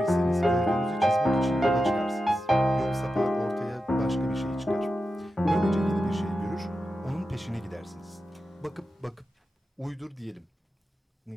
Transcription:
0.00 1.01 G4 medium
0.00 0.43 G#4 medium
0.00 0.41 D#5 medium
0.08 0.58 F2 medium
0.08 0.58 F3 medium
0.43 1.60 G#4 medium
0.43 1.02 C5 medium
0.43 0.99 F5 medium
0.66 1.07 G#3 medium
0.66 1.07 D#4 medium
0.66 1.07 F4 medium
0.66 1.00 G5 medium
1.02 1.63 C5 medium
1.02 2.22 D#5 medium
1.02 1.65 G5 medium
1.25 1.77 C2 medium
1.25 1.77 C3 medium
1.62 2.88 G#4 medium
1.62 2.48 C5 medium
1.62 2.28 F5 medium
1.85 2.29 G#3 soft
1.85 2.29 D#4 soft
1.85 2.30 F4 soft
1.85 2.29 G5 medium
2.27 2.32 G#5 medium
2.49 3.07 C2 medium
2.49 5.16 C5 medium
2.49 5.16 D#5 medium
2.49 5.16 G5 medium
3.15 3.65 G#3 soft
3.15 3.65 D#4 medium
3.15 3.65 F4 medium
3.15 3.65 G4 medium
3.88 4.56 C2 medium
3.88 4.56 C3 medium
4.67 5.24 G#3 soft
4.67 5.24 D#4 soft
4.67 5.24 F4 soft
4.67 5.24 G4 medium
5.37 8.78 F2 medium
5.45 8.86 D#3 medium
5.45 8.85 G#5 medium
5.54 8.95 G#3 medium
5.62 9.03 G3 medium

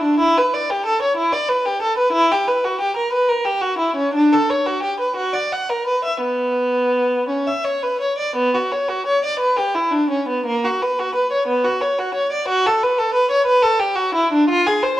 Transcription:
0.01 0.19 D4 medium
0.19 0.36 E4 medium
0.38 0.54 B4 medium
0.54 0.70 D5 medium
0.70 0.86 G4 medium
0.86 1.02 A4 medium
1.02 1.18 C#5 medium
1.17 1.33 E4 medium
1.33 1.50 D5 medium
1.48 1.66 B4 medium
1.65 1.82 G4 medium
1.82 1.98 A4 medium
1.98 2.14 B4 medium
2.12 2.29 E4 medium
2.32 2.47 G4 medium
2.48 2.64 B4 medium
2.64 2.80 F#4 medium
2.81 2.96 G4 medium
2.96 3.12 A#4 medium
3.13 3.28 B4 medium
3.29 3.45 A#4 medium
3.44 3.61 G4 medium
3.61 3.78 F#4 medium
3.78 3.95 E4 medium
3.96 4.13 C#4 medium
4.13 4.31 D4 medium
4.32 4.49 A4 medium
4.50 4.66 C#5 medium
4.66 4.82 F#4 medium
4.83 4.99 G4 medium
5.00 5.16 B4 medium
5.16 5.33 F#4 medium
5.33 5.51 D5 medium
5.52 5.69 F#5 medium
5.69 5.87 A#4 soft
5.87 6.04 B4 soft
6.04 6.22 E5 soft
6.21 7.27 B3 medium
7.29 7.47 C#4 soft
7.47 7.65 E5 medium
7.64 7.83 C#5 soft
7.83 8.01 B4 soft
8.01 8.19 C#5 soft
8.18 8.36 D5 soft
8.36 8.53 B3 medium
8.54 8.71 F#4 medium
8.72 8.88 C#5 soft
8.89 9.05 F#4 medium
9.06 9.22 C#5 medium
9.24 9.40 D5 medium
9.39 9.55 B4 medium
9.57 9.73 G4 medium
9.75 9.91 E4 soft
9.91 10.08 D4 medium
10.10 10.27 C#4 soft
10.28 10.45 B3 soft
10.46 10.62 A#3 medium
10.65 10.80 F#4 medium
10.82 10.97 B4 medium
10.99 11.14 F#4 medium
11.15 11.31 B4 medium
11.32 11.47 C#5 medium
11.47 11.63 B3 medium
11.64 11.81 F#4 medium
11.81 11.98 C#5 medium
11.98 12.15 F#4 medium
12.14 12.30 C#5 medium
12.32 12.48 D5 medium
12.48 12.64 F#4 medium
12.66 12.81 A4 medium
12.83 12.98 B4 medium
12.98 13.14 A4 medium
13.14 13.29 B4 medium
13.31 13.46 C#5 medium
13.46 13.62 B4 medium
13.62 13.79 A4 medium
13.79 13.96 G4 medium
13.95 14.13 F#4 medium
14.14 14.31 E4 medium
14.32 14.49 D4 medium
14.49 14.65 F4 medium
14.67 14.83 G#4 medium
14.83 14.99 C5 medium

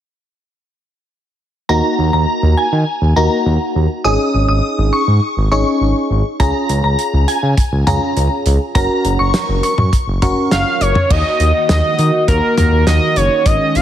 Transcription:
1.69 1.81 D#2 loud
1.69 2.67 A#3 medium
1.69 2.67 D#4 medium
1.69 2.67 F#4 medium
1.69 1.79 A#5 loud
1.99 2.11 D#2 loud
2.13 2.26 D#2 loud
2.13 2.33 A#5 medium
2.43 2.55 D#2 medium
2.57 2.67 G#5 medium
2.72 2.84 D#3 loud
3.02 3.14 D#2 medium
3.16 3.28 D#2 medium
3.16 3.90 A#3 medium
3.16 3.90 D#4 medium
3.16 3.90 F#4 medium
3.16 3.26 A#5 medium
3.46 3.58 D#2 loud
3.75 3.87 D#2 medium
4.04 4.17 G#1 loud
4.04 5.02 C#4 medium
4.04 5.02 D#4 medium
4.04 5.02 G#4 medium
4.04 4.14 D#6 loud
4.34 4.46 G#1 medium
4.49 4.61 G#1 medium
4.49 4.68 D#6 medium
4.78 4.90 G#1 loud
4.93 5.03 C#6 medium
5.08 5.20 G#2 medium
5.37 5.49 G#1 medium
5.52 5.64 G#1 loud
5.52 6.25 C#4 medium
5.52 6.25 D#4 medium
5.52 6.25 G#4 medium
5.52 5.61 C#6 medium
5.81 5.93 G#1 medium
6.10 6.23 G#1 loud
6.40 6.52 C#2 loud
6.40 7.38 C#4 medium
6.40 7.38 F4 medium
6.40 7.38 G#4 medium
6.40 6.50 A#5 loud
6.40 kick loud
6.40 closed hi-hat medium
6.69 6.81 C#2 loud
6.69 closed hi-hat medium
6.84 6.96 C#2 medium
6.84 7.04 A#5 medium
6.99 closed hi-hat medium
7.13 7.25 C#2 medium
7.28 7.38 G#5 medium
7.28 closed hi-hat medium
7.43 7.55 C#3 loud
7.57 kick medium
7.57 closed hi-hat medium
7.72 7.84 C#2 medium
7.87 7.99 C#2 medium
7.87 8.60 C#4 medium
7.87 8.60 F4 medium
7.87 8.60 G#4 medium
7.87 7.97 A#5 medium
7.87 closed hi-hat medium
7.87 mid tom medium
8.16 8.29 C#2 medium
8.16 closed hi-hat medium
8.46 8.58 C#2 loud
8.46 closed hi-hat medium
8.75 8.87 F#1 loud
8.75 9.73 C#4 medium
8.75 9.73 F#4 medium
8.75 9.73 A#4 medium
8.75 8.85 A#5 loud
8.75 kick loud
8.75 closed hi-hat medium
9.05 9.17 F#1 loud
9.05 closed hi-hat medium
9.19 9.31 F#1 loud
9.19 9.39 C#6 medium
9.34 snare loud
9.34 closed hi-hat medium
9.49 9.61 F#1 medium
9.63 9.73 C#6 medium
9.63 closed hi-hat medium
9.78 9.90 F#2 medium
9.78 mid tom medium
9.93 kick medium
9.93 closed hi-hat medium
10.07 10.20 F#1 loud
10.22 10.34 F#1 medium
10.22 10.96 C#4 medium
10.22 10.96 F#4 medium
10.22 10.96 A#4 medium
10.22 10.32 C#6 medium
10.22 kick medium
10.22 closed hi-hat medium
10.22 mid tom medium
10.51 10.64 F#1 medium
10.51 10.82 F5 loud
10.51 snare medium
10.51 closed hi-hat medium
10.81 10.93 F#1 loud
10.81 11.12 C#5 loud
10.81 closed hi-hat medium
10.95 mid tom medium
11.10 11.23 D#2 loud
11.10 13.82 D#3 medium
11.10 13.43 A#3 medium
11.10 13.43 F#4 medium
11.10 11.69 D#5 loud
11.10 kick loud
11.10 crash medium
11.40 11.52 D#2 loud
11.40 closed hi-hat medium
11.69 11.81 D#2 loud
11.69 12.24 D#5 loud
11.69 snare loud
11.69 closed hi-hat medium
11.99 12.11 D#3 medium
11.99 closed hi-hat medium
12.28 12.40 D#2 loud
12.28 12.55 A#4 medium
12.28 kick medium
12.28 closed hi-hat medium
12.57 12.70 D#2 medium
12.57 12.85 A#4 loud
12.57 closed hi-hat medium
12.57 mid tom medium
12.72 12.84 D#2 medium
12.87 12.99 D#2 loud
12.87 13.18 D#5 loud
12.87 snare medium
12.87 closed hi-hat medium
13.16 13.28 F#1 loud
13.16 13.47 C#5 loud
13.16 closed hi-hat medium
13.46 13.58 G#1 loud
13.46 13.82 G#3 medium
13.46 13.82 C#4 medium
13.46 13.77 D#5 loud
13.46 kick loud
13.46 closed hi-hat medium
13.75 13.82 G#1 loud
13.75 13.82 F5 loud
13.75 closed hi-hat medium

